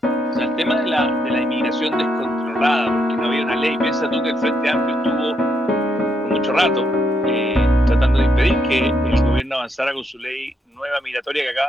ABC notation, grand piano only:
X:1
M:6/8
L:1/8
Q:3/8=64
K:B
V:1 name="Grand piano"
[B,CD] [B,CD] [B,CD] [B,CD] [B,CD] [B,CD] | [A,EF] [A,EF] [A,EF] [A,EF] [A,EF] [A,EF] | [B,CE] [B,CE] [B,CE] [B,CE] [B,CE] [B,CE] | [G,CD] [G,CD] [G,CD] [=G,CD] [G,CD] [G,CD] |
[B,CD] [B,CD] [B,CD] [B,CD] [B,CD] [B,CD] |]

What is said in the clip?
O sea, el tema de la, de la inmigración descontrolada, porque no había una ley. Piensa tú que el Frente Amplio estuvo por mucho rato eh, tratando de impedir que el gobierno avanzara con su ley nueva migratoria que acaba